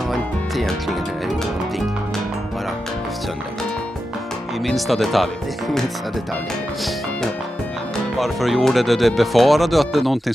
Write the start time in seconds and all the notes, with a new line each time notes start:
Already playing: F#2 B2 D#3 F#3 B3 D#4 F4 F#4
0.05 B1
0.14 D3 B3 D#4 F#4 G#4, clap
0.32 D#2 D#3 F#3 G#3 F#4 A#4, muted nylon-string guitar stroke
0.55 D#3 A#3 D#4 F#4
0.60 D#2 D#3 A#3 D#4 F#4
0.65 D#3 A#3 D#4 F#4
0.69 D#3 A#3 D#4 F#4 A#4, clap
0.78 D#2
0.87 F#3 A#3 D#4 F4 F#4, clap
0.97 A#1 D#4
1.05 D4, muted nylon-string guitar stroke
1.24 A#2
1.30 D#2 G#4
1.38 D#3 A#4, clap
1.42 F3 A#3 D#4 F#4 G#4
1.52 D#2
1.60 F#3 A#3 D#4 F#4, clap
1.78 G#1 G#2 G#4, muted nylon-string guitar stroke
1.99 D#4
2.06 G#1 G#3 B3 D#4 G#4
2.10 G#3 B3 D#4 G#4
2.15 F#2 D#3 G#3 B3 D#4 G#4 B4, clap
2.24 G#1
2.32 G#2 B3 D#4 G#4 A#4
2.42 F2
2.51 A#1 A#2 D4, muted nylon-string guitar stroke
2.71 D4
2.78 A#1
2.87 F3 A#3 D4 F4, clap
2.96 A#1
3.05 F3 A#3 D4 F4, clap
3.23 A#2 G#4, muted nylon-string guitar stroke, cajon bass
3.43 F3 A#3 D4, cajon slap
3.47 F3 A#3 F4
3.51 F3 D4 F4
3.55 F3 G#3 A#3 D4 F4, clap
3.60 A#3 D4 F4 A#4, cajon slap
3.68 A#3
3.77 A#3 D4 F4, cajon bass, clap
3.96 F3 A#3 D4 F4, cajon bass
4.14 A#3 D4 F4, cajon slap
4.31 F3, muted nylon-string guitar stroke, cajon slap, clap
4.68 A#2 D5, muted nylon-string guitar stroke, cajon bass
4.86 cajon slap
4.91 F3 A#3 D4 F4
4.96 F3 A#3 D4 F4
5.00 F3 A#3 D4 F4, cajon slap
5.04 F3 A#3 D4 F4 A#4, clap
5.23 A#3 D4 F4, cajon bass
5.41 F3 A#3 D4 F4, cajon bass
5.59 A#3 D4 F4, cajon slap
5.77 F3, muted nylon-string guitar stroke, cajon slap, clap
5.95 clap
6.13 C#3, muted nylon-string guitar stroke, cajon bass
6.32 F5
6.41 F3 G#3 C#4 F4
6.45 F3 G#3 C#4 F4
6.50 C#3 F3 G#3 C#4 F4 D#5, cajon slap, clap
6.68 G#3 C#4 F4 D5, cajon bass
6.73 F3 G#3 C#4 F4
6.77 F3 G#3 C#4 F4
6.82 F3 G#3 C#4 F4 D#5
6.86 C#3 F3 G#3 C#4 F4, cajon bass
7.04 G#3 C#4 F4 F5
7.22 F3 D#5, muted nylon-string guitar stroke, cajon slap, clap
7.41 D5
7.59 C#3 D#5, muted nylon-string guitar stroke, cajon bass
7.77 F3 D5
7.82 F3 G#3 C#4 F4
7.86 F3 G#3 C#4 F4
7.91 C#3 G#3 C#4 F4, clap
7.95 F3 G#3 C#4 F4 B4, cajon slap
8.12 G#3 C#4 F4 A#4, cajon bass, clap
8.17 F3 G#3 C#4 F4
8.22 F3 G#3 C#4 F4
8.26 F3 G#3 C#4 F4, cajon bass
8.31 C#3 F3 G#3 C#4 F4
8.49 G#3 C#4 F4 G#4
8.67 F3, muted nylon-string guitar stroke, cajon slap, clap
8.85 B4
9.03 A#1 A#2 A#4, muted nylon-string guitar stroke, cajon bass
9.22 cajon slap
9.31 F3 A#3 D4 F4
9.35 F3 A#3 D4 F4, cajon slap
9.39 F3 A#3 D4 F4, clap
9.57 A#1 F3 A#3 D4 F4, cajon bass, clap
9.67 A#1
9.75 A#3 D4 F4 D5, cajon bass
9.95 A#3 D4 F4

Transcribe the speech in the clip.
har inte egentligen gjort någonting. Bara haft sönder den. I minsta detalj. Det är minsta detalj. Ja. Men, men varför gjorde du det? Befarade du att det någonting